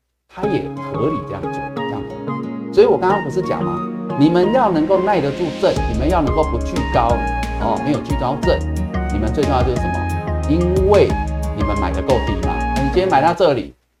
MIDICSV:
0, 0, Header, 1, 9, 480
1, 0, Start_track
1, 0, Key_signature, -5, "major"
1, 0, Tempo, 666667
1, 310, Time_signature, 4, 2, 24, 8
1, 9604, End_track
2, 0, Start_track
2, 0, Title_t, "Flute"
2, 0, Program_c, 0, 73
2, 312, Note_on_c, 0, 80, 103
2, 403, Note_off_c, 0, 80, 0
2, 551, Note_on_c, 0, 84, 73
2, 642, Note_off_c, 0, 84, 0
2, 679, Note_on_c, 0, 85, 77
2, 852, Note_off_c, 0, 85, 0
2, 1034, Note_on_c, 0, 80, 73
2, 1205, Note_off_c, 0, 80, 0
2, 1273, Note_on_c, 0, 82, 83
2, 1364, Note_off_c, 0, 82, 0
2, 1638, Note_on_c, 0, 84, 69
2, 1719, Note_off_c, 0, 84, 0
2, 2231, Note_on_c, 0, 82, 96
2, 2322, Note_off_c, 0, 82, 0
2, 2472, Note_on_c, 0, 85, 73
2, 2563, Note_off_c, 0, 85, 0
2, 2598, Note_on_c, 0, 87, 81
2, 2771, Note_off_c, 0, 87, 0
2, 2951, Note_on_c, 0, 80, 73
2, 3124, Note_off_c, 0, 80, 0
2, 3190, Note_on_c, 0, 82, 86
2, 3282, Note_off_c, 0, 82, 0
2, 3558, Note_on_c, 0, 84, 69
2, 3639, Note_off_c, 0, 84, 0
2, 4150, Note_on_c, 0, 80, 102
2, 4242, Note_off_c, 0, 80, 0
2, 4517, Note_on_c, 0, 84, 82
2, 4690, Note_off_c, 0, 84, 0
2, 4870, Note_on_c, 0, 82, 88
2, 5043, Note_off_c, 0, 82, 0
2, 5110, Note_on_c, 0, 80, 107
2, 5455, Note_off_c, 0, 80, 0
2, 5591, Note_on_c, 0, 80, 83
2, 5682, Note_off_c, 0, 80, 0
2, 5830, Note_on_c, 0, 82, 78
2, 5922, Note_off_c, 0, 82, 0
2, 6069, Note_on_c, 0, 82, 104
2, 6161, Note_off_c, 0, 82, 0
2, 6436, Note_on_c, 0, 78, 76
2, 6610, Note_off_c, 0, 78, 0
2, 6789, Note_on_c, 0, 80, 77
2, 6963, Note_off_c, 0, 80, 0
2, 7028, Note_on_c, 0, 80, 105
2, 7374, Note_off_c, 0, 80, 0
2, 7990, Note_on_c, 0, 80, 97
2, 8082, Note_off_c, 0, 80, 0
2, 8357, Note_on_c, 0, 84, 85
2, 8530, Note_off_c, 0, 84, 0
2, 8711, Note_on_c, 0, 82, 81
2, 8884, Note_off_c, 0, 82, 0
2, 8951, Note_on_c, 0, 80, 103
2, 9296, Note_off_c, 0, 80, 0
2, 9431, Note_on_c, 0, 80, 91
2, 9522, Note_off_c, 0, 80, 0
2, 9604, End_track
3, 0, Start_track
3, 0, Title_t, "Analog synth pad"
3, 0, Program_c, 1, 89
3, 311, Note_on_c, 1, 68, 83
3, 312, Note_on_c, 1, 61, 78
3, 312, Note_on_c, 1, 63, 65
3, 1261, Note_off_c, 1, 63, 0
3, 1261, Note_off_c, 1, 68, 0
3, 1272, Note_on_c, 1, 56, 77
3, 1272, Note_on_c, 1, 58, 76
3, 1272, Note_on_c, 1, 65, 75
3, 1272, Note_on_c, 1, 70, 90
3, 2212, Note_off_c, 1, 61, 0
3, 2222, Note_off_c, 1, 56, 0
3, 2230, Note_on_c, 1, 54, 75
3, 2230, Note_on_c, 1, 63, 70
3, 3172, Note_off_c, 1, 58, 0
3, 3172, Note_off_c, 1, 70, 0
3, 3181, Note_off_c, 1, 54, 0
3, 3190, Note_on_c, 1, 56, 78
3, 3191, Note_on_c, 1, 72, 85
3, 3192, Note_on_c, 1, 60, 73
3, 4123, Note_off_c, 1, 65, 0
3, 4131, Note_off_c, 1, 63, 0
3, 4141, Note_off_c, 1, 56, 0
3, 4141, Note_off_c, 1, 72, 0
3, 4142, Note_off_c, 1, 60, 0
3, 4148, Note_on_c, 1, 63, 80
3, 4149, Note_on_c, 1, 73, 88
3, 4150, Note_on_c, 1, 68, 76
3, 5100, Note_off_c, 1, 63, 0
3, 5107, Note_on_c, 1, 61, 76
3, 5109, Note_on_c, 1, 58, 85
3, 6051, Note_off_c, 1, 68, 0
3, 6051, Note_off_c, 1, 73, 0
3, 6059, Note_off_c, 1, 61, 0
3, 6069, Note_on_c, 1, 63, 74
3, 6069, Note_on_c, 1, 75, 88
3, 6071, Note_on_c, 1, 54, 70
3, 7011, Note_off_c, 1, 58, 0
3, 7021, Note_off_c, 1, 54, 0
3, 7030, Note_on_c, 1, 68, 78
3, 7031, Note_on_c, 1, 60, 82
3, 7971, Note_off_c, 1, 75, 0
3, 7981, Note_off_c, 1, 60, 0
3, 7992, Note_on_c, 1, 73, 93
3, 8921, Note_off_c, 1, 63, 0
3, 8949, Note_on_c, 1, 58, 80
3, 8950, Note_on_c, 1, 61, 74
3, 9604, Note_off_c, 1, 58, 0
3, 9604, Note_off_c, 1, 61, 0
3, 9604, Note_off_c, 1, 68, 0
3, 9604, Note_off_c, 1, 73, 0
3, 9604, End_track
4, 0, Start_track
4, 0, Title_t, "Synth pluck"
4, 0, Program_c, 2, 84
4, 308, Note_on_c, 2, 51, 87
4, 310, Note_on_c, 2, 61, 81
4, 313, Note_on_c, 2, 68, 101
4, 406, Note_off_c, 2, 51, 0
4, 407, Note_off_c, 2, 61, 0
4, 409, Note_off_c, 2, 68, 0
4, 676, Note_on_c, 2, 51, 78
4, 679, Note_on_c, 2, 61, 70
4, 681, Note_on_c, 2, 68, 87
4, 763, Note_off_c, 2, 51, 0
4, 764, Note_off_c, 2, 61, 0
4, 765, Note_off_c, 2, 68, 0
4, 1029, Note_on_c, 2, 51, 77
4, 1031, Note_on_c, 2, 61, 71
4, 1033, Note_on_c, 2, 68, 81
4, 1127, Note_off_c, 2, 51, 0
4, 1128, Note_off_c, 2, 61, 0
4, 1129, Note_off_c, 2, 68, 0
4, 1268, Note_on_c, 2, 49, 96
4, 1272, Note_on_c, 2, 58, 83
4, 1273, Note_on_c, 2, 68, 100
4, 1606, Note_off_c, 2, 49, 0
4, 1608, Note_off_c, 2, 58, 0
4, 1609, Note_off_c, 2, 68, 0
4, 1636, Note_on_c, 2, 49, 73
4, 1639, Note_on_c, 2, 58, 65
4, 1641, Note_on_c, 2, 68, 78
4, 1723, Note_off_c, 2, 49, 0
4, 1724, Note_off_c, 2, 58, 0
4, 1725, Note_off_c, 2, 68, 0
4, 2228, Note_on_c, 2, 51, 89
4, 2231, Note_on_c, 2, 54, 83
4, 2233, Note_on_c, 2, 65, 95
4, 2326, Note_off_c, 2, 51, 0
4, 2328, Note_off_c, 2, 54, 0
4, 2328, Note_off_c, 2, 65, 0
4, 2596, Note_on_c, 2, 51, 77
4, 2597, Note_on_c, 2, 54, 73
4, 2599, Note_on_c, 2, 65, 89
4, 2682, Note_off_c, 2, 51, 0
4, 2683, Note_off_c, 2, 54, 0
4, 2684, Note_off_c, 2, 65, 0
4, 2948, Note_on_c, 2, 51, 78
4, 2950, Note_on_c, 2, 54, 69
4, 2952, Note_on_c, 2, 65, 84
4, 3046, Note_off_c, 2, 51, 0
4, 3047, Note_off_c, 2, 54, 0
4, 3048, Note_off_c, 2, 65, 0
4, 3186, Note_on_c, 2, 51, 89
4, 3188, Note_on_c, 2, 56, 84
4, 3190, Note_on_c, 2, 65, 102
4, 3525, Note_off_c, 2, 51, 0
4, 3526, Note_off_c, 2, 56, 0
4, 3527, Note_off_c, 2, 65, 0
4, 3553, Note_on_c, 2, 51, 70
4, 3555, Note_on_c, 2, 56, 69
4, 3558, Note_on_c, 2, 65, 80
4, 3641, Note_off_c, 2, 51, 0
4, 3642, Note_off_c, 2, 56, 0
4, 3644, Note_off_c, 2, 65, 0
4, 4148, Note_on_c, 2, 51, 96
4, 4149, Note_on_c, 2, 61, 86
4, 4151, Note_on_c, 2, 68, 102
4, 4246, Note_off_c, 2, 51, 0
4, 4247, Note_off_c, 2, 61, 0
4, 4247, Note_off_c, 2, 68, 0
4, 4514, Note_on_c, 2, 51, 85
4, 4517, Note_on_c, 2, 61, 75
4, 4518, Note_on_c, 2, 68, 90
4, 4602, Note_off_c, 2, 51, 0
4, 4603, Note_off_c, 2, 61, 0
4, 4604, Note_off_c, 2, 68, 0
4, 4867, Note_on_c, 2, 51, 79
4, 4869, Note_on_c, 2, 61, 73
4, 4871, Note_on_c, 2, 68, 87
4, 4965, Note_off_c, 2, 51, 0
4, 4966, Note_off_c, 2, 61, 0
4, 4968, Note_off_c, 2, 68, 0
4, 5108, Note_on_c, 2, 56, 94
4, 5110, Note_on_c, 2, 61, 91
4, 5112, Note_on_c, 2, 70, 100
4, 5446, Note_off_c, 2, 56, 0
4, 5447, Note_off_c, 2, 61, 0
4, 5448, Note_off_c, 2, 70, 0
4, 5475, Note_on_c, 2, 56, 78
4, 5477, Note_on_c, 2, 61, 71
4, 5479, Note_on_c, 2, 70, 85
4, 5562, Note_off_c, 2, 56, 0
4, 5563, Note_off_c, 2, 61, 0
4, 5564, Note_off_c, 2, 70, 0
4, 6067, Note_on_c, 2, 54, 93
4, 6070, Note_on_c, 2, 65, 84
4, 6071, Note_on_c, 2, 75, 105
4, 6166, Note_off_c, 2, 54, 0
4, 6167, Note_off_c, 2, 65, 0
4, 6168, Note_off_c, 2, 75, 0
4, 6434, Note_on_c, 2, 54, 81
4, 6437, Note_on_c, 2, 65, 76
4, 6438, Note_on_c, 2, 75, 88
4, 6522, Note_off_c, 2, 54, 0
4, 6523, Note_off_c, 2, 65, 0
4, 6524, Note_off_c, 2, 75, 0
4, 6787, Note_on_c, 2, 54, 78
4, 6789, Note_on_c, 2, 65, 76
4, 6791, Note_on_c, 2, 75, 92
4, 6885, Note_off_c, 2, 54, 0
4, 6886, Note_off_c, 2, 65, 0
4, 6887, Note_off_c, 2, 75, 0
4, 7025, Note_on_c, 2, 56, 97
4, 7026, Note_on_c, 2, 65, 87
4, 7030, Note_on_c, 2, 75, 111
4, 7364, Note_off_c, 2, 56, 0
4, 7365, Note_off_c, 2, 65, 0
4, 7367, Note_off_c, 2, 75, 0
4, 7394, Note_on_c, 2, 56, 77
4, 7396, Note_on_c, 2, 65, 72
4, 7398, Note_on_c, 2, 75, 85
4, 7482, Note_off_c, 2, 56, 0
4, 7483, Note_off_c, 2, 65, 0
4, 7484, Note_off_c, 2, 75, 0
4, 7987, Note_on_c, 2, 56, 97
4, 7989, Note_on_c, 2, 63, 87
4, 7991, Note_on_c, 2, 73, 102
4, 8086, Note_off_c, 2, 56, 0
4, 8087, Note_off_c, 2, 63, 0
4, 8088, Note_off_c, 2, 73, 0
4, 8355, Note_on_c, 2, 56, 82
4, 8357, Note_on_c, 2, 63, 75
4, 8359, Note_on_c, 2, 73, 89
4, 8442, Note_off_c, 2, 56, 0
4, 8443, Note_off_c, 2, 63, 0
4, 8444, Note_off_c, 2, 73, 0
4, 8707, Note_on_c, 2, 56, 78
4, 8709, Note_on_c, 2, 63, 73
4, 8711, Note_on_c, 2, 73, 88
4, 8806, Note_off_c, 2, 56, 0
4, 8807, Note_off_c, 2, 63, 0
4, 8808, Note_off_c, 2, 73, 0
4, 8946, Note_on_c, 2, 58, 97
4, 8948, Note_on_c, 2, 68, 89
4, 8950, Note_on_c, 2, 73, 102
4, 9285, Note_off_c, 2, 58, 0
4, 9286, Note_off_c, 2, 68, 0
4, 9287, Note_off_c, 2, 73, 0
4, 9314, Note_on_c, 2, 58, 77
4, 9316, Note_on_c, 2, 68, 68
4, 9319, Note_on_c, 2, 73, 84
4, 9402, Note_off_c, 2, 58, 0
4, 9403, Note_off_c, 2, 68, 0
4, 9404, Note_off_c, 2, 73, 0
4, 9604, End_track
5, 0, Start_track
5, 0, Title_t, "Steel-string acoustic guitar"
5, 0, Program_c, 3, 25
5, 311, Note_on_c, 3, 49, 76
5, 552, Note_on_c, 3, 61, 60
5, 791, Note_on_c, 3, 56, 58
5, 1022, Note_off_c, 3, 61, 0
5, 1031, Note_on_c, 3, 61, 58
5, 1271, Note_on_c, 3, 46, 78
5, 1322, Note_off_c, 3, 49, 0
5, 1322, Note_off_c, 3, 56, 0
5, 1322, Note_off_c, 3, 61, 0
5, 1511, Note_on_c, 3, 61, 60
5, 1751, Note_on_c, 3, 56, 59
5, 1983, Note_off_c, 3, 61, 0
5, 1991, Note_on_c, 3, 61, 57
5, 2231, Note_on_c, 3, 51, 83
5, 2282, Note_off_c, 3, 46, 0
5, 2282, Note_off_c, 3, 56, 0
5, 2282, Note_off_c, 3, 61, 0
5, 2472, Note_on_c, 3, 58, 59
5, 2711, Note_on_c, 3, 54, 61
5, 2942, Note_off_c, 3, 58, 0
5, 2951, Note_on_c, 3, 58, 60
5, 3190, Note_on_c, 3, 41, 75
5, 3242, Note_off_c, 3, 54, 0
5, 3242, Note_off_c, 3, 58, 0
5, 3431, Note_on_c, 3, 60, 60
5, 3671, Note_on_c, 3, 56, 62
5, 3902, Note_off_c, 3, 60, 0
5, 3911, Note_on_c, 3, 60, 59
5, 4152, Note_off_c, 3, 60, 0
5, 4155, Note_on_c, 3, 63, 76
5, 4201, Note_off_c, 3, 41, 0
5, 4391, Note_off_c, 3, 56, 0
5, 4391, Note_on_c, 3, 56, 66
5, 4630, Note_on_c, 3, 61, 63
5, 4651, Note_off_c, 3, 51, 0
5, 4862, Note_off_c, 3, 63, 0
5, 4870, Note_on_c, 3, 63, 71
5, 5109, Note_on_c, 3, 46, 82
5, 5161, Note_off_c, 3, 61, 0
5, 5161, Note_off_c, 3, 63, 0
5, 5162, Note_off_c, 3, 56, 0
5, 5349, Note_on_c, 3, 56, 65
5, 5590, Note_on_c, 3, 65, 70
5, 5830, Note_on_c, 3, 61, 61
5, 6069, Note_on_c, 3, 51, 84
5, 6091, Note_off_c, 3, 65, 0
5, 6121, Note_off_c, 3, 46, 0
5, 6121, Note_off_c, 3, 56, 0
5, 6121, Note_off_c, 3, 61, 0
5, 6310, Note_on_c, 3, 54, 61
5, 6550, Note_on_c, 3, 58, 67
5, 6789, Note_on_c, 3, 65, 72
5, 7030, Note_on_c, 3, 41, 80
5, 7081, Note_off_c, 3, 54, 0
5, 7081, Note_off_c, 3, 58, 0
5, 7081, Note_off_c, 3, 65, 0
5, 7270, Note_off_c, 3, 51, 0
5, 7270, Note_on_c, 3, 51, 64
5, 7511, Note_on_c, 3, 63, 69
5, 7750, Note_on_c, 3, 56, 59
5, 7987, Note_off_c, 3, 63, 0
5, 7996, Note_on_c, 3, 63, 74
5, 8041, Note_off_c, 3, 41, 0
5, 8041, Note_off_c, 3, 51, 0
5, 8231, Note_off_c, 3, 56, 0
5, 8231, Note_on_c, 3, 56, 64
5, 8471, Note_on_c, 3, 61, 68
5, 8703, Note_off_c, 3, 63, 0
5, 8951, Note_on_c, 3, 46, 86
5, 9002, Note_off_c, 3, 56, 0
5, 9002, Note_off_c, 3, 61, 0
5, 9192, Note_on_c, 3, 56, 62
5, 9431, Note_on_c, 3, 65, 74
5, 9604, Note_off_c, 3, 46, 0
5, 9604, Note_off_c, 3, 56, 0
5, 9604, Note_off_c, 3, 65, 0
5, 9604, End_track
6, 0, Start_track
6, 0, Title_t, "Sub bass"
6, 0, Program_c, 4, 38
6, 4149, Note_on_c, 4, 37, 110
6, 4449, Note_off_c, 4, 37, 0
6, 4516, Note_on_c, 4, 37, 87
6, 4804, Note_off_c, 4, 37, 0
6, 4870, Note_on_c, 4, 36, 93
6, 5066, Note_off_c, 4, 36, 0
6, 5110, Note_on_c, 4, 34, 106
6, 5502, Note_off_c, 4, 34, 0
6, 6071, Note_on_c, 4, 39, 109
6, 6370, Note_off_c, 4, 39, 0
6, 6438, Note_on_c, 4, 37, 92
6, 6726, Note_off_c, 4, 37, 0
6, 6791, Note_on_c, 4, 39, 93
6, 6986, Note_off_c, 4, 39, 0
6, 7030, Note_on_c, 4, 41, 104
6, 7330, Note_off_c, 4, 41, 0
6, 7398, Note_on_c, 4, 39, 94
6, 7751, Note_on_c, 4, 41, 86
6, 7761, Note_off_c, 4, 39, 0
6, 7946, Note_off_c, 4, 41, 0
6, 7991, Note_on_c, 4, 37, 110
6, 8290, Note_off_c, 4, 37, 0
6, 8357, Note_on_c, 4, 37, 85
6, 8645, Note_off_c, 4, 37, 0
6, 8712, Note_on_c, 4, 36, 91
6, 8907, Note_off_c, 4, 36, 0
6, 8951, Note_on_c, 4, 34, 105
6, 9342, Note_off_c, 4, 34, 0
6, 9604, End_track
7, 0, Start_track
7, 0, Title_t, "Impact"
7, 0, Program_c, 5, 103
7, 4149, Note_on_c, 5, 60, 83
7, 6070, Note_off_c, 5, 60, 0
7, 9604, End_track
8, 0, Start_track
8, 0, Title_t, "Riser"
8, 0, Program_c, 6, 103
8, 2230, Note_on_c, 6, 60, 79
8, 4150, Note_off_c, 6, 60, 0
8, 9604, End_track
9, 0, Start_track
9, 0, Title_t, "Drums"
9, 4149, Note_on_c, 9, 42, 88
9, 4150, Note_on_c, 9, 36, 116
9, 4221, Note_off_c, 9, 42, 0
9, 4222, Note_off_c, 9, 36, 0
9, 4278, Note_on_c, 9, 42, 57
9, 4350, Note_off_c, 9, 42, 0
9, 4390, Note_on_c, 9, 69, 72
9, 4391, Note_on_c, 9, 42, 74
9, 4462, Note_off_c, 9, 69, 0
9, 4463, Note_off_c, 9, 42, 0
9, 4516, Note_on_c, 9, 36, 89
9, 4517, Note_on_c, 9, 76, 80
9, 4588, Note_off_c, 9, 36, 0
9, 4589, Note_off_c, 9, 76, 0
9, 4630, Note_on_c, 9, 42, 70
9, 4702, Note_off_c, 9, 42, 0
9, 4758, Note_on_c, 9, 42, 56
9, 4830, Note_off_c, 9, 42, 0
9, 4869, Note_on_c, 9, 38, 122
9, 4870, Note_on_c, 9, 42, 82
9, 4870, Note_on_c, 9, 69, 74
9, 4941, Note_off_c, 9, 38, 0
9, 4942, Note_off_c, 9, 42, 0
9, 4942, Note_off_c, 9, 69, 0
9, 4995, Note_on_c, 9, 36, 92
9, 4999, Note_on_c, 9, 76, 73
9, 5067, Note_off_c, 9, 36, 0
9, 5071, Note_off_c, 9, 76, 0
9, 5108, Note_on_c, 9, 42, 81
9, 5109, Note_on_c, 9, 36, 90
9, 5180, Note_off_c, 9, 42, 0
9, 5181, Note_off_c, 9, 36, 0
9, 5237, Note_on_c, 9, 42, 51
9, 5309, Note_off_c, 9, 42, 0
9, 5349, Note_on_c, 9, 38, 125
9, 5350, Note_on_c, 9, 42, 67
9, 5351, Note_on_c, 9, 69, 86
9, 5421, Note_off_c, 9, 38, 0
9, 5422, Note_off_c, 9, 42, 0
9, 5423, Note_off_c, 9, 69, 0
9, 5591, Note_on_c, 9, 42, 73
9, 5663, Note_off_c, 9, 42, 0
9, 5716, Note_on_c, 9, 42, 57
9, 5717, Note_on_c, 9, 76, 73
9, 5788, Note_off_c, 9, 42, 0
9, 5789, Note_off_c, 9, 76, 0
9, 5830, Note_on_c, 9, 36, 89
9, 5830, Note_on_c, 9, 42, 73
9, 5832, Note_on_c, 9, 69, 77
9, 5902, Note_off_c, 9, 36, 0
9, 5902, Note_off_c, 9, 42, 0
9, 5904, Note_off_c, 9, 69, 0
9, 6070, Note_on_c, 9, 36, 121
9, 6070, Note_on_c, 9, 42, 83
9, 6142, Note_off_c, 9, 36, 0
9, 6142, Note_off_c, 9, 42, 0
9, 6198, Note_on_c, 9, 42, 58
9, 6270, Note_off_c, 9, 42, 0
9, 6310, Note_on_c, 9, 69, 72
9, 6311, Note_on_c, 9, 42, 73
9, 6382, Note_off_c, 9, 69, 0
9, 6383, Note_off_c, 9, 42, 0
9, 6438, Note_on_c, 9, 76, 81
9, 6510, Note_off_c, 9, 76, 0
9, 6549, Note_on_c, 9, 42, 68
9, 6621, Note_off_c, 9, 42, 0
9, 6677, Note_on_c, 9, 42, 58
9, 6749, Note_off_c, 9, 42, 0
9, 6789, Note_on_c, 9, 38, 123
9, 6790, Note_on_c, 9, 42, 82
9, 6791, Note_on_c, 9, 69, 71
9, 6861, Note_off_c, 9, 38, 0
9, 6862, Note_off_c, 9, 42, 0
9, 6863, Note_off_c, 9, 69, 0
9, 6916, Note_on_c, 9, 36, 93
9, 6918, Note_on_c, 9, 76, 73
9, 6988, Note_off_c, 9, 36, 0
9, 6990, Note_off_c, 9, 76, 0
9, 7028, Note_on_c, 9, 42, 80
9, 7030, Note_on_c, 9, 36, 91
9, 7100, Note_off_c, 9, 42, 0
9, 7102, Note_off_c, 9, 36, 0
9, 7157, Note_on_c, 9, 42, 51
9, 7229, Note_off_c, 9, 42, 0
9, 7269, Note_on_c, 9, 42, 68
9, 7270, Note_on_c, 9, 69, 86
9, 7341, Note_off_c, 9, 42, 0
9, 7342, Note_off_c, 9, 69, 0
9, 7512, Note_on_c, 9, 42, 73
9, 7584, Note_off_c, 9, 42, 0
9, 7637, Note_on_c, 9, 76, 73
9, 7639, Note_on_c, 9, 42, 57
9, 7709, Note_off_c, 9, 76, 0
9, 7711, Note_off_c, 9, 42, 0
9, 7750, Note_on_c, 9, 36, 95
9, 7751, Note_on_c, 9, 42, 72
9, 7752, Note_on_c, 9, 69, 81
9, 7822, Note_off_c, 9, 36, 0
9, 7823, Note_off_c, 9, 42, 0
9, 7824, Note_off_c, 9, 69, 0
9, 7878, Note_on_c, 9, 38, 106
9, 7950, Note_off_c, 9, 38, 0
9, 7990, Note_on_c, 9, 42, 85
9, 7991, Note_on_c, 9, 36, 120
9, 8062, Note_off_c, 9, 42, 0
9, 8063, Note_off_c, 9, 36, 0
9, 8118, Note_on_c, 9, 42, 57
9, 8190, Note_off_c, 9, 42, 0
9, 8229, Note_on_c, 9, 69, 75
9, 8232, Note_on_c, 9, 42, 75
9, 8301, Note_off_c, 9, 69, 0
9, 8304, Note_off_c, 9, 42, 0
9, 8357, Note_on_c, 9, 36, 82
9, 8358, Note_on_c, 9, 76, 81
9, 8429, Note_off_c, 9, 36, 0
9, 8430, Note_off_c, 9, 76, 0
9, 8470, Note_on_c, 9, 42, 70
9, 8542, Note_off_c, 9, 42, 0
9, 8597, Note_on_c, 9, 42, 54
9, 8669, Note_off_c, 9, 42, 0
9, 8710, Note_on_c, 9, 38, 126
9, 8710, Note_on_c, 9, 42, 82
9, 8711, Note_on_c, 9, 69, 73
9, 8782, Note_off_c, 9, 38, 0
9, 8782, Note_off_c, 9, 42, 0
9, 8783, Note_off_c, 9, 69, 0
9, 8836, Note_on_c, 9, 36, 93
9, 8839, Note_on_c, 9, 76, 73
9, 8908, Note_off_c, 9, 36, 0
9, 8911, Note_off_c, 9, 76, 0
9, 8949, Note_on_c, 9, 42, 80
9, 8950, Note_on_c, 9, 36, 89
9, 9021, Note_off_c, 9, 42, 0
9, 9022, Note_off_c, 9, 36, 0
9, 9076, Note_on_c, 9, 42, 53
9, 9148, Note_off_c, 9, 42, 0
9, 9189, Note_on_c, 9, 38, 127
9, 9190, Note_on_c, 9, 42, 66
9, 9191, Note_on_c, 9, 69, 79
9, 9261, Note_off_c, 9, 38, 0
9, 9262, Note_off_c, 9, 42, 0
9, 9263, Note_off_c, 9, 69, 0
9, 9432, Note_on_c, 9, 42, 76
9, 9504, Note_off_c, 9, 42, 0
9, 9557, Note_on_c, 9, 76, 75
9, 9558, Note_on_c, 9, 42, 55
9, 9604, Note_off_c, 9, 42, 0
9, 9604, Note_off_c, 9, 76, 0
9, 9604, End_track
0, 0, End_of_file